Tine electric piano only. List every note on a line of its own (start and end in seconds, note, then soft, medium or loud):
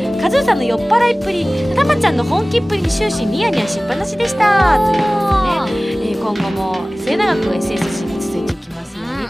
0.00 1.01 G3 medium
0.00 1.01 A#3 medium
0.00 1.02 D4 medium
0.00 1.03 F4 medium
0.05 1.04 A4 medium
1.41 1.72 F#2 medium
1.41 1.72 E3 medium
1.41 1.73 A#3 medium
1.41 1.73 C#4 medium
1.45 1.74 D#4 medium
1.45 1.75 G#4 medium
1.76 2.52 F#2 medium
1.76 2.53 E3 medium
1.76 2.53 A#3 medium
1.76 2.54 C#4 medium
1.81 2.54 D#4 medium
1.81 2.55 G#4 medium
2.82 3.83 F3 medium
2.82 2.92 G3 medium
2.82 3.85 C4 medium
2.86 3.87 A3 medium
2.86 3.85 E4 medium
2.86 3.86 G4 medium
4.58 5.34 F3 medium
4.58 5.35 A3 medium
4.58 5.35 C4 medium
4.62 5.36 E4 medium
4.62 5.37 G4 medium
5.65 6.66 G3 medium
5.65 6.67 A#3 medium
5.65 6.67 D4 medium
5.69 6.68 E4 medium
5.69 6.69 G4 medium
7.08 7.38 A3 medium
7.08 7.38 C4 medium
7.08 7.39 C#4 medium
7.12 7.40 F4 medium
7.12 7.40 G4 medium
7.41 7.79 G3 medium
7.41 8.17 A3 medium
7.41 7.79 C#4 medium
7.46 7.80 F4 medium
7.46 7.81 G4 medium
8.02 8.15 C#4 medium
8.02 8.15 F4 medium
8.15 8.35 D#4 medium
8.15 8.35 G4 medium
8.36 8.53 F4 medium
8.36 8.53 A4 medium
8.48 8.53 G3 medium
8.48 8.53 C4 medium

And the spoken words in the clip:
カズーさんの酔っ払いっぷりたまちゃんの本気っぷりに終始ニヤニヤしっぱなしでしたというこ とでね、えー今後も末永く SSG が続いていきますようにうん。